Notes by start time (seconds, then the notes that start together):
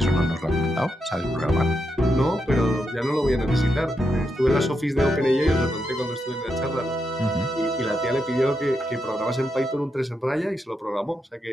0.00 F#1 F#2 D3 A3 B3 F#4 F#5
0.38 B5
0.48 E2 E3 G3 B3 G4 G5
0.88 F#5
1.01 E5
1.23 B1 B2 E3 G3 B3 G4
1.38 A5
1.48 E2 E3 G3 B3 G4 G5
1.88 F#5
1.98 B1 B2 E3 G3 B3 G4
2.02 E5
2.38 G5
2.48 B1 B2 D#3 A3 B3 F#4 D#5
2.87 F#5
3.01 B5
3.22 F#1 F#2 D#3 A3 B3 F#4
3.38 G5
3.47 B1 B2 D#3 A3 B3 F#4 F#5
3.88 E5
3.97 F#1 F#2 D#3 A3 B3 F#4 D#5
4.36 F#5
4.46 E2 B2 E3 G3 B4 E5 G5
4.96 E2 B2 E3 G3 B4 D5 E5 G5
5.21 C5 A5
5.39 C6
5.46 E2 B2 E3 G3 B4 E5 G5 B5
5.72 A4
5.85 C6
5.98 B4 B5
6.47 E2 B3 E4 G4 B4 E5 B5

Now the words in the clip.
eso no nos lo ha comentado, ¿sabes programar? No, pero ya no lo voy a necesitar. Estuve en las office de OpenAI y os lo conté cuando estuve en la charla, ¿no? y, la tía le pidió que, que programase en Python un 3 en raya y se lo programó. O sea que